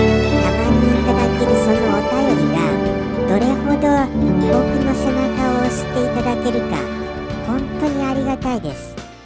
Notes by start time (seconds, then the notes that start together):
Already playing: D2 A2 F#3 A3 D4 F#4 A4 E5
0.31 D4 G4
0.68 D2 B3 D5
1.08 G3 B3
1.45 A3 A4 B4
1.85 G3 D4
2.28 D3 B3 G4
2.71 G3
3.17 B3 G4 B4
3.67 D4
4.14 D2 A3 F#4 D5
4.21 D3
4.28 F#3
4.35 D4
4.42 A4
4.49 D5